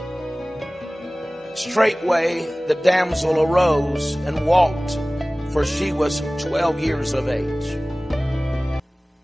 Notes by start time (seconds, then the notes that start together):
Already playing: B1 B2 F#3 C#4 D#4 B4 C#5 B5 D#6
0.18 D#4
0.24 B4
0.39 C#4
0.59 E2 E3 G3 B4 C#5 G5 E6
0.81 G3 B3
1.02 B3 E4
1.23 G3 B4
1.44 E4
1.64 B3
1.85 E3 G3 B4
2.06 G3 B3
2.26 B3 E4
2.47 G3 B4
2.68 E4
2.89 B3
3.09 D2 D3 E3 E5
3.30 D4
3.51 A3 E4
3.71 A4
3.93 A3 E4 D5
4.14 D4 A4
4.34 A1 D3 E3 D5
4.55 D4
4.76 A3 E4
4.97 A4
5.17 A3 E4 E5
5.38 D4 A4
5.60 D2 D3 E3 D5
5.81 D4
6.02 A3 E4
6.22 A4
6.43 A3 E4 B4
6.64 D4 A4
6.85 A1 D3 E3 A4
7.06 D4
7.27 A3 E4
7.48 A4
7.69 A3 E4
7.89 D4 A4
8.10 C2 E3 C4 C5 E5 D6
8.32 D4 E4
8.53 C4 G4
8.73 G4 D5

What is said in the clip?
straightway the damsel arose and walked, for she was 12 years of age.